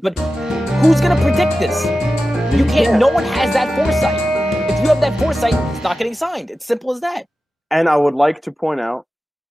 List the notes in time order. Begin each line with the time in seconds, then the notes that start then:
0.16 D#2 D#3 D#4 D#5, high bongo, high conga, long guiro, maracas
0.34 A#3, high conga, maracas
0.50 G3 G4 A#4, high bongo, high conga, short guiro, maracas
0.67 C2 G3 D4 G4 A#4, high conga, short guiro, maracas
0.83 high bongo, high conga, long guiro, maracas
1.01 G3 G4 A#4, high conga, maracas
1.17 F2 D#4, high bongo, low bongo, high conga, short guiro, maracas
1.34 D#3 D#4 D#5, high conga, short guiro, maracas
1.51 F4, high bongo, high conga, long guiro, maracas
1.67 G#3 D#4 G#4 C5, high bongo, high conga, maracas
1.84 high bongo, high conga, short guiro, maracas
2.00 A#1 D3 D4 D5, high bongo, high conga, short guiro, maracas
2.17 D4, high bongo, high conga, long guiro, maracas
2.34 F3 A#3 F4 G#4, high bongo, high conga, maracas
2.51 D#2, high bongo, low bongo, high conga, short guiro, maracas
2.67 D#3 D#4 D#5, high conga, short guiro, maracas
2.84 D#3 D#4 D#5, high bongo, high conga, long guiro, maracas
3.01 A#3, high conga, maracas
3.18 G3 G4 A#4, high bongo, high conga, short guiro, maracas
3.35 D#2 G3 D4 G4 A#4, high conga, short guiro, maracas
3.51 high bongo, high conga, long guiro, maracas
3.68 G3 G4 A#4, high conga, maracas
3.84 D#2 D#4, high bongo, low bongo, high conga, short guiro, maracas
4.01 D#3 D#4 D#5, high conga, short guiro, maracas
4.18 high bongo, high conga, long guiro, maracas
4.34 G3 G4 A#4, high bongo, high conga, maracas
4.52 high bongo, high conga, short guiro, maracas
4.68 A#1 D#3 D#4 D#5, high bongo, high conga, short guiro, maracas
4.85 high bongo, high conga, long guiro, maracas
5.02 G3 G4 A#4, high bongo, high conga, maracas
5.18 D#2, high bongo, low bongo, high conga, short guiro, maracas
5.35 D#3 D#4 D#5, short guiro, maracas
5.51 D#2 D#3 A#3 C4 D#4 G4 A#4, low bongo, low conga, long guiro, maracas